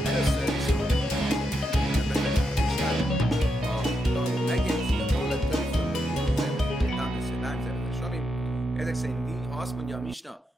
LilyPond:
<<
  \new Staff \with { instrumentName = "Clean electric guitar" } { \time 4/4 \key b \major \tempo 4 = 142 e''8 dis''16 ais'16 b'8 gis'16 dis''16 b'16 cis''8 dis''16 gis'16 b'8 dis''16 | gis'16 b'16 gis'8 b'16 cis''16 b'8 gis'16 ais'16 gis'16 b'8 cis''16 dis''16 ais'16 | cis''8 dis''16 cis''16 b'8 ais'16 cis''16 ais'16 ais'8 dis''16 ais'16 b'8 cis''16 | b'16 gis'16 cis''8 dis''16 cis''16 dis''8 b'16 gis'16 cis''16 b'8 b'16 dis''16 gis'16 |
<dis'' fis'' b''>1~ | <dis'' fis'' b''>1 | }
  \new Staff \with { instrumentName = "Clean electric guitar" } { \time 4/4 \key b \major << { r1 | r1 | r8 dis'8 fis'4 dis'8 ais'8 dis'16 fis'16 ais'8 | <gis b dis' gis'>8 b8 dis'4 b8 gis'4. |
<fis dis' fis'>1~ | <fis dis' fis'>1 | } \\ { r1 | r1 | b,4. fis2~ fis8 | cis4. gis4. dis8 cis8 |
b,1~ | b,1 | } >> }
  \new Staff \with { instrumentName = "Overdriven electric guitar" } { \clef bass \time 4/4 \key b \major <cis e gis cis'>8 r8 <cis e gis cis'>8 r4 <cis e gis cis'>8 r4 | <cis e gis cis'>8 r8 <cis e gis cis'>8 r4 <cis e gis cis'>8 r4 | r1 | r1 |
r1 | r1 | }
  \new Staff \with { instrumentName = "Fingered electric bass" } { \clef bass \time 4/4 \key b \major cis,8. cis,8. gis,,8 cis,8 cis,16 cis,8. cis,16 r16 | cis,8. cis,8. cis,4 dis,8 cis,8 b,,8 | b,,4. b,4~ b,16 b,,8. gis,8 | cis,8. cis,8. e,4 cis,16 cis8. cis8 |
b,,1~ | b,,1 | }
  \new DrumStaff \with { instrumentName = "Drums" } \drummode { \time 4/4 cymr8 <bd cymr>8 <cymr sn>8 <bd cymr>8 <bd cymr>8 cymr8 <cymr sn>8 cymr8 | <bd cymr>8 <bd cymr>8 <cymr sn>8 <bd cymr>8 <bd cymr>8 cymr8 tommh8 toml16 sn16 | <bd cymr>8 cymr16 sn16 <cymr sn>8 <bd cymr>8 cymr8 cymr16 bd16 <cymr sn>8 <bd cymr>8 | <bd cymr>8 cymr16 bd16 <cymr sn>8 <bd cymr>8 cymr8 cymr16 bd16 <cymr sn>8 <bd cymr>8 |
bd4 r4 r4 r4 | r4 r4 r4 r4 | }
>>